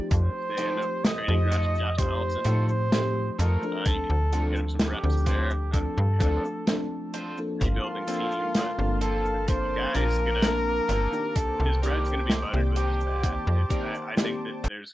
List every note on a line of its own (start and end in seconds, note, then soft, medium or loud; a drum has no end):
0.00 0.52 F3 medium
0.00 0.52 A3 medium
0.00 0.52 C4 medium
0.00 0.53 D#4 medium
0.00 0.53 G4 medium
0.11 0.30 F2 loud
0.11 1.06 C5 loud
0.11 kick loud
0.11 closed hi-hat medium
0.11 cabasa soft
0.57 1.23 F3 medium
0.57 1.23 A3 medium
0.57 0.82 A3 medium
0.57 1.23 C4 medium
0.57 0.82 D#4 medium
0.57 1.23 D#4 medium
0.57 0.82 F4 medium
0.57 0.82 G4 loud
0.57 1.23 G4 medium
0.57 closed hi-hat medium
0.57 cabasa medium
0.82 cabasa medium
1.04 2.00 D#5 loud
1.04 snare loud
1.04 closed hi-hat medium
1.04 cabasa soft
1.28 2.37 F2 medium
1.28 1.93 F3 medium
1.28 1.93 A3 medium
1.28 1.93 C4 medium
1.28 1.93 D#4 medium
1.28 1.93 G4 medium
1.51 1.75 A3 medium
1.51 1.75 D#4 medium
1.51 1.75 F4 medium
1.51 1.75 A4 medium
1.51 closed hi-hat medium
1.51 cabasa medium
1.75 cabasa medium
1.98 2.34 F3 medium
1.98 2.35 A3 medium
1.98 2.35 C4 medium
1.98 2.35 D#4 medium
1.98 2.35 G4 medium
1.98 2.68 C5 loud
1.98 kick loud
1.98 closed hi-hat medium
1.98 cabasa soft
2.44 3.31 A2 medium
2.44 2.86 F3 medium
2.44 2.87 A3 medium
2.44 2.69 A3 medium
2.44 2.87 C4 medium
2.44 2.87 D#4 medium
2.44 2.69 D#4 medium
2.44 2.69 F4 medium
2.44 2.87 G4 loud
2.44 2.69 A4 loud
2.44 closed hi-hat medium
2.44 cabasa medium
2.69 3.32 C5 loud
2.69 cabasa soft
2.91 3.57 F3 medium
2.91 3.57 A3 medium
2.91 3.57 C4 medium
2.91 3.57 D#4 medium
2.91 3.58 G4 loud
2.91 snare loud
2.91 closed hi-hat medium
2.91 cabasa soft
3.32 3.40 C5 medium
3.39 3.58 F2 medium
3.39 3.63 A3 medium
3.39 3.63 D#4 medium
3.39 3.63 F4 medium
3.39 3.63 A4 loud
3.39 3.88 A#4 loud
3.39 closed hi-hat medium
3.39 cabasa medium
3.62 4.27 F3 medium
3.62 4.27 A3 medium
3.62 4.27 C4 medium
3.62 4.28 D4 medium
3.62 4.28 A4 medium
3.62 cabasa medium
3.85 4.05 D2 soft
3.85 4.53 A4 loud
3.85 kick loud
3.85 closed hi-hat medium
3.85 cabasa medium
4.10 4.95 D2 medium
4.32 4.97 F3 medium
4.32 4.98 A3 medium
4.32 4.98 C4 medium
4.32 4.57 C4 medium
4.32 4.98 D4 medium
4.32 4.57 D4 medium
4.32 4.57 F4 medium
4.32 4.57 A4 loud
4.32 4.98 A4 medium
4.32 closed hi-hat medium
4.32 cabasa medium
4.56 cabasa medium
4.79 5.69 G4 loud
4.79 snare loud
4.79 closed hi-hat medium
4.79 cabasa soft
5.02 5.89 D2 medium
5.02 5.67 F3 medium
5.02 5.68 A3 medium
5.02 5.68 C4 medium
5.02 5.68 D4 medium
5.02 5.68 A4 medium
5.26 5.50 C4 medium
5.26 5.50 D4 medium
5.26 5.50 F4 medium
5.26 5.50 C5 loud
5.26 kick medium
5.26 closed hi-hat medium
5.26 cabasa medium
5.50 cabasa medium
5.73 6.09 F3 medium
5.73 6.09 A3 medium
5.73 6.10 C4 medium
5.73 6.10 D4 medium
5.73 7.10 A4 medium
5.73 6.10 A4 medium
5.73 kick loud
5.73 closed hi-hat medium
5.73 cabasa soft
5.98 6.22 G2 medium
6.19 6.39 D2 medium
6.19 6.61 F3 medium
6.19 6.61 A3 medium
6.19 6.62 C4 medium
6.19 6.44 C4 medium
6.19 6.62 D4 medium
6.19 6.44 D4 medium
6.19 6.44 F4 medium
6.19 6.44 A4 loud
6.19 6.62 A4 loud
6.19 kick loud
6.19 closed hi-hat medium
6.19 cabasa medium
6.45 cabasa medium
6.66 7.32 F3 medium
6.66 7.32 A3 medium
6.66 7.32 C4 medium
6.66 7.32 D4 medium
6.66 7.33 A4 loud
6.66 snare loud
6.66 closed hi-hat medium
6.66 cabasa soft
7.14 7.38 C4 medium
7.14 7.38 D4 medium
7.14 7.38 F4 medium
7.14 7.38 C5 loud
7.14 closed hi-hat medium
7.14 cabasa medium
7.37 8.02 F3 medium
7.37 8.02 A#3 medium
7.37 8.02 C4 medium
7.37 8.03 D4 medium
7.37 8.03 A4 medium
7.37 cabasa medium
7.61 7.80 G1 loud
7.61 11.32 A#3 medium
7.61 8.98 F4 loud
7.61 11.32 F5 medium
7.61 11.32 A5 medium
7.61 9.47 C6 medium
7.61 kick loud
7.61 closed hi-hat medium
7.61 cabasa soft
8.07 8.72 F3 medium
8.07 8.73 A#3 medium
8.07 8.32 A#3 medium
8.07 8.73 C4 medium
8.07 8.32 C4 medium
8.07 8.73 D4 medium
8.07 8.32 F4 medium
8.07 8.32 A4 loud
8.07 8.73 A4 medium
8.07 closed hi-hat medium
8.07 cabasa medium
8.32 cabasa soft
8.55 snare loud
8.55 closed hi-hat medium
8.55 cabasa soft
8.77 9.87 G1 medium
8.77 9.42 F3 medium
8.77 9.43 A#3 medium
8.77 9.43 C4 medium
8.77 9.43 D4 medium
8.77 9.43 A4 medium
9.01 9.25 A#3 medium
9.01 9.25 C4 medium
9.01 9.25 F4 medium
9.01 9.25 A4 loud
9.01 9.50 A4 loud
9.01 closed hi-hat medium
9.01 cabasa medium
9.25 cabasa medium
9.47 9.84 F3 medium
9.47 9.84 A#3 medium
9.47 9.85 C4 medium
9.47 9.85 D4 medium
9.47 9.85 A4 medium
9.47 9.97 C5 loud
9.47 14.68 D6 medium
9.47 kick loud
9.47 closed hi-hat medium
9.47 cabasa soft
9.94 10.81 A#1 medium
9.94 10.36 F3 medium
9.94 10.36 A#3 medium
9.94 10.19 A#3 medium
9.94 10.36 C4 medium
9.94 10.19 C4 medium
9.94 10.37 D4 medium
9.94 10.19 F4 medium
9.94 10.19 A#4 loud
9.94 11.37 A#4 loud
9.94 10.37 A5 loud
9.94 closed hi-hat medium
9.94 cabasa medium
10.19 cabasa medium
10.41 11.07 F3 medium
10.41 11.07 A#3 medium
10.41 11.07 C4 medium
10.41 11.07 D4 medium
10.41 11.08 A5 loud
10.41 snare loud
10.41 closed hi-hat medium
10.41 cabasa soft
10.88 11.08 G1 medium
10.88 11.13 A#3 medium
10.88 11.13 C4 medium
10.88 11.13 F4 medium
10.88 11.13 A4 loud
10.88 closed hi-hat medium
10.88 cabasa medium
11.12 11.77 D#3 medium
11.12 11.77 A#3 medium
11.12 11.77 C4 medium
11.12 11.77 D4 medium
11.12 11.78 G4 medium
11.12 cabasa medium
11.36 11.55 C2 soft
11.36 11.82 A4 loud
11.36 14.68 C5 medium
11.36 13.22 G5 medium
11.36 kick loud
11.36 closed hi-hat medium
11.36 cabasa soft
11.60 12.45 C2 medium
11.82 12.47 D#3 medium
11.82 12.47 A#3 medium
11.82 12.48 C4 medium
11.82 12.07 C4 medium
11.82 12.07 D4 medium
11.82 12.07 D#4 medium
11.82 12.46 G4 loud
11.82 12.48 G4 medium
11.82 12.07 A#4 loud
11.82 12.48 D5 medium
11.82 closed hi-hat medium
11.82 cabasa medium
12.07 cabasa medium
12.30 snare loud
12.30 closed hi-hat medium
12.30 cabasa medium
12.52 13.39 C2 medium
12.52 13.17 D#3 medium
12.52 13.17 A#3 medium
12.52 13.18 C4 medium
12.52 13.18 G4 medium
12.52 13.18 D5 medium
12.76 13.00 C4 medium
12.76 13.01 D4 medium
12.76 13.00 D#4 medium
12.76 13.00 G4 medium
12.76 14.60 G4 loud
12.76 closed hi-hat medium
12.76 cabasa medium
13.01 cabasa medium
13.22 13.59 D#3 medium
13.22 13.59 A#3 medium
13.22 13.59 C4 medium
13.22 13.60 G4 medium
13.22 13.60 D5 medium
13.22 14.68 A5 medium
13.22 kick loud
13.22 closed hi-hat medium
13.22 cabasa soft
13.47 13.65 F2 medium
13.69 14.11 D#3 medium
13.69 14.11 A#3 medium
13.69 14.12 C4 medium
13.69 13.94 C4 medium
13.69 13.94 D4 medium
13.69 13.94 D#4 medium
13.69 14.12 G4 loud
13.69 13.94 A#4 loud
13.69 14.12 D5 medium
13.69 kick loud
13.69 closed hi-hat medium
13.69 cabasa medium
13.95 cabasa medium
14.16 14.68 D#3 loud
14.16 14.68 A#3 medium
14.16 14.68 C4 medium
14.16 14.68 G4 loud
14.16 14.68 D5 medium
14.16 snare loud
14.16 closed hi-hat loud
14.16 cabasa medium
14.64 14.68 G1 medium
14.64 14.68 C4 medium
14.64 14.68 D4 medium
14.64 14.68 D#4 medium
14.64 14.68 A4 loud
14.64 closed hi-hat medium
14.64 cabasa medium